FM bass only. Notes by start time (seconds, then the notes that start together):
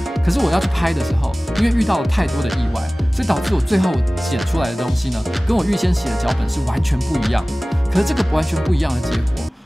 0.29 C#2
0.77 D#2
1.10 D#2
1.48 A#1
1.81 D#2
2.18 D#2
2.66 D#2
2.99 F2
3.37 C2
3.70 F2
4.07 F2
4.55 F2
4.88 A#1
5.25 F2
5.59 A#1
5.96 A#1
6.44 C#2
6.77 C#2
7.14 G#1
7.48 C#2
7.85 C#2
8.33 D#2
8.66 D#2
9.03 A#1
9.37 D#2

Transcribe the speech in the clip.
可是我要去拍的时候，因为遇到了太多的意外，所以导致我最后剪出来的东西呢，跟我预先写的脚本是完全不一样的。可是这个完全不一样的结果，